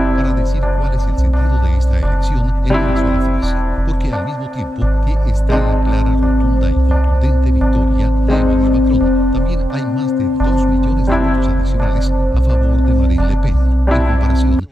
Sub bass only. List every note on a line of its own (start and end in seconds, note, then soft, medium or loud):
0.00 1.14 F#1 medium
1.18 2.00 B1 medium
2.03 3.39 F#1 medium
3.42 3.73 E1 medium
3.77 4.08 F1 loud
4.81 6.72 G#1 loud
6.76 7.58 C2 medium
7.61 8.97 G#1 medium
9.01 9.32 F1 medium
9.35 9.67 E1 loud
10.40 12.30 F#1 loud
12.34 13.16 B1 loud
13.18 13.53 F#1 loud
13.53 14.55 B1 medium